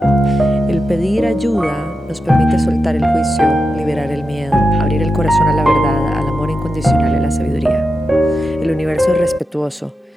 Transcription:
\new Staff \with { instrumentName = "Grand piano" } { \time 6/8 \key ees \mixolydian \tempo 4. = 53 << { f''8 ees''4 r8 <f'' des''' ees''' des''''>4 | g''4 f''8 g''4. | aes''4 bes''8 c'''4. | f''4 ees''8 des''4 c''8 | } \\ { des,4. <ees' des''>4. | ees,4. <ees' bes'>4. | aes,,4. <ees' bes'>4. | ees,4. <ees' g'>4. | } >> }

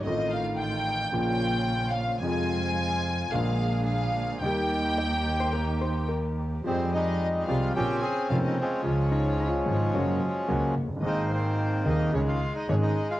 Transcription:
<<
  \new Staff \with { instrumentName = "Violin section" } { \time 4/4 \key ees \mixolydian \tempo 4 = 109 ees''8 f''8 g''2~ g''8 f''8 | aes''2 f''4 f''4 | g''2. r4 | \key f \minor c''8 ees''4 f''8 g''8 aes''8 f''16 ees''16 des''8~ |
des''2.~ des''8 r8 | ees''8 c''4 ees''8 des''16 f''8 ees''16 des''16 ees''8 f''16 | }
  \new Staff \with { instrumentName = "Hollow-body jazz guitar" } { \time 4/4 \key ees \mixolydian r1 | r1 | r4 ees''8. c''16 bes'8 c''8 bes'4 | \key f \minor r1 |
r8 ees'8 f'4 ges'4 bes8. r16 | r1 | }
  \new Staff \with { instrumentName = "String section" } { \time 4/4 \key ees \mixolydian <a ees' f'>2 <bes des' f'>2 | <aes c' f'>2 <bes d' aes'>2 | <bes ees' g'>1 | \key f \minor r1 |
r1 | r1 | }
  \new Staff \with { instrumentName = "Bandoneon" } { \time 4/4 \key ees \mixolydian r1 | r1 | r1 | \key f \minor c'8 ees'4 f'8 g'8 aes'8 f'16 ees'16 des'8~ |
des'2.~ des'8 r8 | ees'8 c'4 ees'8 des'16 f'8 ees'16 des'16 ees'8 f'16 | }
  \new Staff \with { instrumentName = "Bandoneon" } { \clef bass \time 4/4 \key ees \mixolydian r1 | r1 | r1 | \key f \minor <g aes>8 <g aes>4. <c' des'>4. <f aes>8~ |
<f aes>2.~ <f aes>8 r8 | <bes c'>8 ees4. aes2 | }
  \new Staff \with { instrumentName = "Grand piano" } { \clef bass \time 4/4 \key ees \mixolydian <a,, a, ees a c' f'>2 <bes,, bes, des f bes f'>2 | <f, c f aes f'>2 <bes,, bes, d aes bes f'>2 | <ees, ees g bes g'>1 | \key f \minor <f, f c' g'>4. <c, c f aes c' g'>8 <bes,, bes, des bes c' f'>8 r8 <f,, f, des bes c' f'>8 r8 |
<des, des f aes f'>4. <aes,, aes, des f aes f'>8 <ges, des ges bes ges'>8 r8 <des, des ges bes ges'>8 r32 f,,32 ges,,32 g,,32 | <aes,, aes, ees bes c' aes'>4. <ees,, ees, ees bes c' aes'>8 <des, des ees aes des' aes'>8 r8 <aes,, aes, ees aes des' aes'>8 r8 | }
  \new Staff \with { instrumentName = "Double bass" } { \clef bass \time 4/4 \key ees \mixolydian a,,2 bes,,2 | f,2 bes,,2 | ees,1 | \key f \minor f,4. c,8 bes,,8 r8 f,,8 r8 |
des,4. aes,,8 ges,,8 r8 des,8 ges,,8 | aes,,4. ees,8 des,8 r8 aes,,8 r8 | }
>>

